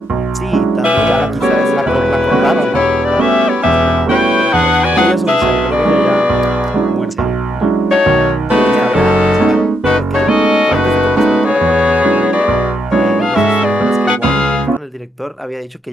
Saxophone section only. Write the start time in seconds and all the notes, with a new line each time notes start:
0.84 C#4 G4 B4 E5
1.41 B3 E4 G4 C#5
1.86 G3 C#4 E4 B4
2.75 B3 E4 G4 C#5
3.04 B3 E4 G4 D5
3.19 C#4 G4 B4 E5
3.48 B3 E4 G4 C#5
3.63 C#4 G4 B4 E5
4.10 E4 B4 C#5 G5
4.52 D4 G#4 B4 F#5
4.84 F#4 B4 D5 G#5
4.97 D4 G#4 B4 F#5
5.27 D4 G#4 B4 E5
5.72 B3 F#4 G#4 D5
7.91 A3 D#4 F#4 C#5
8.50 A3 D#4 F#4 B4
8.93 F#3 C#4 D#4 A4
9.84 A3 D#4 F#4 B4
10.14 A3 D#4 F#4 C#5
10.28 C#4 F#4 A4 D#5
10.72 A3 D#4 F#4 B4
11.16 A3 D#4 F#4 B4
11.44 B3 F#4 G#4 C#5
12.33 B3 F#4 G#4 D5
12.91 B3 F#4 G#4 C#5
13.20 D4 G#4 B4 F5
13.35 C#4 F#4 A4 E5
13.64 B3 F#4 G#4 D5
14.07 D4 G#4 B4 F#5
14.22 C#4 G#4 B4 F5